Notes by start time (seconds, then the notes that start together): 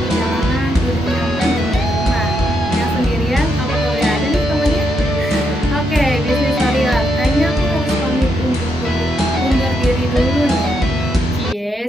Already playing: E3
0.10 E1 E2 B2 E3 E4 B4, snare, crash
0.41 D2 E2 B2 E3, kick
0.74 E1 E2 B2 E3, kick, crash
1.07 E1 E2 B2 E3 G#4 C#5
1.39 E1 E2 B2 E3 B4 F#5, snare, crash
1.57 B4 E5
1.73 E1 E2 B2 E3 E5 G#5, kick
2.06 E1 E2 B2 E3, kick, crash
2.38 E1 E2 B2 E3, kick
2.70 E1 E2 B2 E3, snare, crash
3.03 C#2 E2 B2 E3, kick
3.36 D2 D3 A3 D4, kick, crash
3.68 D2 D3 A3 D4 B4 D5
4.00 D2 D3 A3 D4 D5 F#5, snare, crash
4.17 C#5 E5
4.33 D2 D3 A3 D4 A4 D5, kick
4.65 D2 D3 A3 D4, kick, crash
4.98 D2 D3 A3 D4, kick
5.30 D2 D3 A3 D4, snare, crash
5.63 B1 D3 A3 D4, kick
5.95 D2 D3 A3 D4, kick, crash
6.27 D2 D3 A3 D4 B4 D5
6.57 D2 D3 A3 D5 F#5, snare, crash
6.62 D4
6.74 C#5 E5
6.89 D2 D3 D5, kick
6.93 A3 D4 A4
7.24 D2 D3 A3 D4, kick, crash
7.57 D2 D3 A3 D4, kick
7.89 D2 D3 A3 D4, snare, crash
8.22 E1 E2 B2 E3, kick
8.54 E1 E2 B2 E3, crash
8.85 E1 E2 B2 E3 B4 E5
9.18 E1 E2 B2 E3 E5 G#5, snare, crash
9.34 C#5 F#5
9.51 E1 E2 B2 E3 B4 E5, kick
9.83 E1 E2 B2 E3, kick, crash
10.16 E1 E2 B2 E3 B4 E5, kick
10.48 E1 E2 B2 E3 E5 G#5, snare, crash
10.64 C#5 F#5
10.81 D2 E2 B2 E3 B4 E5, kick
11.14 E1 E2 B2 E3, kick, crash
11.45 E1 E2 B2 E3 G#4 C#5